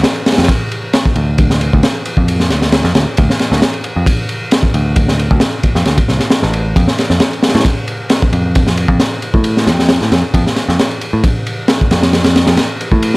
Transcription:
0.04 snare, ride
0.16 ride
0.26 snare, ride
0.32 snare, ride
0.38 picked electric bass F2, snare, ride
0.43 snare, ride
0.48 kick, ride
0.72 ride
0.93 snare, ride
1.05 kick
1.15 picked electric bass D2, ride
1.38 kick, ride
1.50 snare
1.61 ride
1.73 picked electric bass D2, kick
1.83 snare, ride
2.05 ride
2.17 picked electric bass F2, kick
2.28 ride
2.40 snare
2.50 picked electric bass D2, snare, ride
2.62 snare
2.72 snare, ride
2.84 picked electric bass F2, snare
2.95 picked electric bass D2, snare, ride
3.17 picked electric bass D2, kick, ride
3.30 snare
3.39 snare, ride
3.52 picked electric bass D2, snare
3.62 snare, ride
3.74 ride
3.84 ride
3.96 picked electric bass F2
4.06 kick, ride
4.29 ride
4.51 snare, ride
4.63 kick
4.74 picked electric bass D2, ride
4.96 kick, ride
5.08 snare
5.19 ride
5.31 picked electric bass D2, kick
5.40 snare, ride
5.63 kick, ride
5.75 picked electric bass F2, snare
5.86 picked electric bass D2, snare, ride
5.98 kick, ride
6.08 picked electric bass C2, snare
6.20 snare, ride
6.30 snare, ride
6.42 picked electric bass A1, snare
6.53 ride
6.76 picked electric bass F2, kick, ride
6.88 snare
6.98 snare, ride
7.10 picked electric bass F2, snare
7.20 snare, ride
7.33 ride
7.43 snare, ride
7.49 snare, ride
7.55 picked electric bass A2, snare, ride
7.60 snare, ride
7.65 kick, ride
7.88 ride
8.10 snare, ride
8.22 kick
8.33 picked electric bass F2, ride
8.55 kick, ride
8.67 snare
8.77 ride
8.88 picked electric bass F2, kick
9.00 snare, ride
9.22 ride
9.34 picked electric bass A2, kick
9.44 ride
9.57 snare
9.67 picked electric bass F2, snare, ride
9.79 snare
9.89 snare, ride
10.01 picked electric bass A2, snare
10.12 picked electric bass F2, snare, ride
10.34 picked electric bass F2, kick, ride
10.47 snare
10.56 snare, ride
10.68 picked electric bass F2, snare
10.79 snare, ride
10.91 ride
11.01 ride
11.13 picked electric bass A2
11.24 kick, ride
11.47 ride
11.68 snare, ride
11.81 kick
11.91 picked electric bass F2, snare, ride
12.03 snare, ride
12.13 snare, ride
12.24 snare, ride
12.36 snare, ride
12.47 picked electric bass F2, snare, ride
12.57 snare, ride
12.81 ride
12.92 picked electric bass A2, kick
13.03 ride

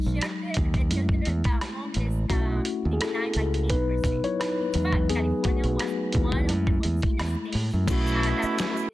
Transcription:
Already playing: tine electric piano F#3 G#3 D#4
0.06 fingered electric bass B1
0.21 cross-stick, closed hi-hat
0.54 fingered electric bass D#2, kick, closed hi-hat
0.74 kick, closed hi-hat
0.91 fingered electric bass F#2, tine electric piano G#3 A3 E4, closed hi-hat
1.09 kick
1.25 fingered electric bass E2, closed hi-hat
1.44 kick, closed hi-hat
1.61 cross-stick, closed hi-hat
1.94 fingered electric bass A1, closed hi-hat
2.30 fingered electric bass B1, tine electric piano A3 C#4 E4 F#4, kick, closed hi-hat
2.65 closed hi-hat
2.85 fingered electric bass D#2
2.93 tine electric piano G#4
3.01 tine electric piano E4 A4, cross-stick, closed hi-hat
3.33 fingered electric bass C#2, closed hi-hat
3.54 closed hi-hat
3.69 fingered electric bass B1, tine electric piano F#3 B3 D#4 B4, kick, closed hi-hat
4.04 fingered electric bass B1, kick, closed hi-hat
4.24 tine electric piano E4 C#5, closed hi-hat
4.40 tine electric piano D#4 B4, cross-stick, closed hi-hat
4.74 fingered electric bass E2, tine electric piano F#3 G#3 D#4, closed hi-hat
4.93 kick
5.09 tine electric piano B3 G#4, closed hi-hat
5.44 tine electric piano A3 F#4, kick, closed hi-hat
5.64 fingered electric bass B1, closed hi-hat
5.79 cross-stick, closed hi-hat
6.12 fingered electric bass D#2, tine electric piano G#3 E4, kick, closed hi-hat
6.32 kick
6.49 fingered electric bass F#2, tine electric piano G#3 A3 E4, closed hi-hat
6.67 kick
6.83 fingered electric bass E2, closed hi-hat
7.02 kick, closed hi-hat
7.19 fingered electric bass E2, cross-stick, closed hi-hat
7.52 fingered electric bass A2, open hi-hat
7.73 fingered electric bass F#2
7.87 fingered electric bass B1, horn section B2 A3 E4, tine electric piano A3 C#4 E4, kick, closed hi-hat, crash, shaker
7.91 tine electric piano F#4
8.07 shaker
8.23 closed hi-hat
8.42 muted fingered electric bass stroke, shaker
8.59 finger snap, snare, closed hi-hat, shaker
8.77 shaker

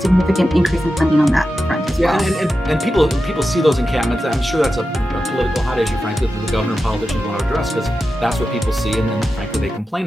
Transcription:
Already playing: string machine A#2
0.05 fm bass D#2, string machine D#3 F#3 D#4 A#4, grand piano D#4 F#4 A#4, analog synth lead A#4, kick, closed hi-hat
0.20 fm bass D#2, synth pluck C#4
0.36 synth pluck D#4, closed hi-hat
0.51 fm bass D#2
0.66 fm bass D#2, synth pluck F4, analog synth lead A#4, kick, snare, closed hi-hat
0.97 fm bass D#2, analog synth lead D#5, closed hi-hat
1.12 synth pluck D#4
1.27 fm bass D#2, kick, closed hi-hat
1.58 fm bass D#2, synth pluck F#4, closed hi-hat
1.73 synth pluck D#4
1.88 fm bass D#2, kick, snare, clap, closed hi-hat
2.04 synth pluck F4
2.19 fm bass D#2, synth pluck D#4, analog synth lead D#5, open hi-hat
2.35 synth pluck F#4
2.50 fm bass A#1, string machine C#3 F3 C#4 F4, grand piano C#4 F4 A#4, analog synth lead F5, kick, closed hi-hat
2.65 fm bass A#1, synth pluck C#4
2.80 synth pluck D#4, closed hi-hat
2.96 fm bass A#1
3.11 fm bass A#1, synth pluck F4, analog synth lead D#5, kick, snare, closed hi-hat
3.42 fm bass A#1, closed hi-hat
3.57 synth pluck C#4
3.72 analog synth lead F5, kick, closed hi-hat
3.88 fm bass A#1
4.03 fm bass A#1, synth pluck F4, closed hi-hat
4.18 synth pluck C#4
4.33 fm bass A#1, kick, snare, clap, closed hi-hat
4.49 synth pluck D#4
4.64 fm bass F#1, synth pluck C#4, closed hi-hat
4.79 synth pluck F4
4.95 fm bass F1, string machine G#2 F3 C5, grand piano C4 F4 G#4, analog synth lead G#5, kick, closed hi-hat
5.10 fm bass F1, synth pluck C#4
5.25 synth pluck D#4, closed hi-hat
5.41 fm bass F1
5.56 fm bass F1, synth pluck F4, kick, snare, closed hi-hat
5.87 fm bass F1, closed hi-hat
6.02 synth pluck D#4
6.17 fm bass F1, kick, closed hi-hat
6.48 fm bass F1, synth pluck F4, closed hi-hat
6.63 synth pluck C#4
6.78 fm bass F1, kick, snare, clap, closed hi-hat
6.94 synth pluck D#4
7.09 fm bass F1, synth pluck C#4, analog synth lead C5, closed hi-hat
7.24 synth pluck D#4
7.39 fm bass A#1, string machine A#2 C#3 C#4, grand piano C#4 F4 A#4, analog synth lead F5, kick, closed hi-hat
7.55 fm bass A#1, synth pluck C#4
7.70 synth pluck D#4, closed hi-hat
7.85 fm bass A#1
8.01 fm bass A#1, synth pluck F4, analog synth lead D#5, kick, snare, closed hi-hat
8.31 fm bass A#1, analog synth lead C#5, closed hi-hat
8.47 synth pluck C#4
8.62 analog synth lead C#5, kick, closed hi-hat
8.77 fm bass A#1
8.93 fm bass A#1, grand piano C#4 F4 A#4, synth pluck F4, closed hi-hat
9.08 synth pluck C#4
9.23 fm bass A#1, kick, snare, clap, closed hi-hat
9.39 synth pluck D#4
9.54 fm bass C#2, synth pluck C#4, closed hi-hat
9.69 synth pluck F4

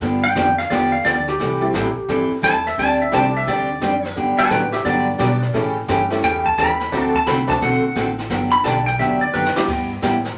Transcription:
0.01 upright bass G2, steel-string acoustic guitar D3 F3 B3 D4 G4, brush sweep, kick, snare
0.24 electric slide guitar G5
0.35 upright bass F2, steel-string acoustic guitar D3 F3 B3 D4 G4, kick, snare, hi-hat pedal
0.58 electric slide guitar F5, snare
0.70 upright bass E2, steel-string acoustic guitar D3 F3 B3 D4 G4, electric slide guitar D5, brush sweep, kick, snare
0.92 electric slide guitar F5
1.05 upright bass D2, steel-string acoustic guitar D3 F3 B3 D4 G4, electric slide guitar D5, kick, snare, hi-hat pedal
1.28 electric slide guitar G4, snare
1.39 upright bass C2, steel-string acoustic guitar C3 E3 G3 C4 E4 A4, brush sweep, kick, snare
1.61 honky-tonk piano G3 A3 C4 E4 G4
1.74 upright bass A1, steel-string acoustic guitar C3 E3 G3 C4 E4 A4, kick, snare, hi-hat pedal
1.97 muted upright bass stroke
2.08 upright bass G1, steel-string acoustic guitar C3 E3 G3 C4 E4 A4, brush sweep, kick, snare
2.31 muted upright bass stroke
2.42 upright bass E2, steel-string acoustic guitar C3 E3 G3 C4 E4 A4, electric slide guitar A5, kick, snare, hi-hat pedal
2.66 electric slide guitar E5, snare
2.78 upright bass D2, steel-string acoustic guitar D3 G3 C4 D4 G4, electric slide guitar A5, brush sweep, kick, snare
3.02 electric slide guitar E5
3.12 upright bass C2, steel-string acoustic guitar D3 G3 C4 D4 G4, honky-tonk piano G3 A3 C4 D4 G4, electric slide guitar A5, kick, snare, hi-hat pedal
3.37 electric slide guitar E5
3.46 upright bass D2, steel-string acoustic guitar D3 G3 C4 D4 G4, electric slide guitar D5, brush sweep, kick, snare
3.81 upright bass F#2, steel-string acoustic guitar D3 G3 C4 D4 G4, kick, snare, hi-hat pedal
4.05 snare
4.16 upright bass G2, steel-string acoustic guitar D3 F#3 B3 D4 G4, brush sweep, kick, snare
4.38 honky-tonk piano G3 B3 D4 F#4 G4, electric slide guitar F#5 A5, muted upright bass stroke
4.50 upright bass A2, steel-string acoustic guitar D3 F#3 B3 D4 G4, electric slide guitar B4 G5, kick, snare, hi-hat pedal
4.72 electric slide guitar G4 E5, snare
4.84 upright bass G2, steel-string acoustic guitar D3 F#3 B3 D4 G4, electric slide guitar D5, brush sweep, kick, snare
5.18 upright bass B2, steel-string acoustic guitar D3 F#3 B3 D4 G4, honky-tonk piano G3 B3 D4 F#4 G4, kick, snare, hi-hat pedal
5.42 snare
5.53 upright bass A2, steel-string acoustic guitar C#3 E3 A3 C#4 G4, honky-tonk piano A3 C#4 E4 G4 A4, brush sweep, kick, snare
5.88 upright bass G2, steel-string acoustic guitar C#3 E3 A3 C#4 G4, kick, snare, hi-hat pedal
6.10 honky-tonk piano A3 C#4 E4 G4 A4, snare
6.23 upright bass E2, steel-string acoustic guitar C#3 E3 A3 C#4 G4, electric slide guitar G5, brush sweep, kick, snare
6.46 electric slide guitar A5, kick
6.58 upright bass D#2, steel-string acoustic guitar C#3 E3 A3 C#4 G4, electric slide guitar B5, kick, snare, hi-hat pedal
6.80 snare
6.92 upright bass D2, steel-string acoustic guitar D3 A3 C4 F#4 A4, honky-tonk piano A3 C4 D4 F#4 A4, brush sweep, kick, snare
7.01 electric slide guitar A5
7.14 electric slide guitar A5, kick
7.26 upright bass C2, steel-string acoustic guitar D3 A3 C4 F#4 A4, electric slide guitar B5, kick, snare, hi-hat pedal
7.47 honky-tonk piano A3 C4 D4 F#4 A4, electric slide guitar A5, kick, snare
7.61 upright bass B1, steel-string acoustic guitar D3 A3 C4 F#4 A4, electric slide guitar F#5, brush sweep, kick, snare
7.83 muted upright bass stroke
7.95 upright bass A1, steel-string acoustic guitar D3 A3 C4 F#4 A4, kick, snare, hi-hat pedal
8.18 snare
8.30 upright bass G1, steel-string acoustic guitar D3 F#3 B3 D4 G4, brush sweep, kick, snare
8.52 electric slide guitar B5
8.63 upright bass B1, steel-string acoustic guitar D3 F#3 B3 D4 G4, electric slide guitar A5, kick, snare, hi-hat pedal
8.86 electric slide guitar G5, snare
8.98 upright bass D2, steel-string acoustic guitar D3 F#3 B3 D4 G4, electric slide guitar E5, brush sweep, kick, snare
9.21 electric slide guitar D5
9.34 upright bass F#2, steel-string acoustic guitar D3 F#3 B3 D4 G4, electric slide guitar B4, hi-hat pedal
9.46 snare
9.55 honky-tonk piano G3 B3 D4 E4 G4, electric slide guitar G4, muted upright bass stroke, snare
9.68 upright bass G2, steel-string acoustic guitar G3 B3 E4 G4, brush sweep, kick, snare, crash
10.02 upright bass A2, steel-string acoustic guitar G3 B3 E4 G4, kick, snare, hi-hat pedal
10.24 snare

